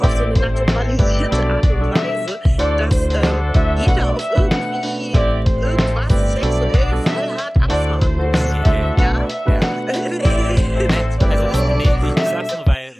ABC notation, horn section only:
X:1
M:4/4
L:1/16
Q:"Swing 16ths" 1/4=94
K:Ador
V:1 name="Horn section"
[CEG]2 z [CEA] [CEA]2 [CEG]2 [A,CE]2 [B,DF]3 z3 | [DFA]2 z [FAc] [DFA]6 z6 | [CEG]2 z [CEA] [CEA]2 [CEG]2 [A,CE]2 [B,DF]3 z3 | [DFA]2 z [FAc] [DFA]6 z6 |
[CEG]2 z [CEA] [CEA]2 [CEG]2 [A,CE]2 [B,DF]3 z3 |]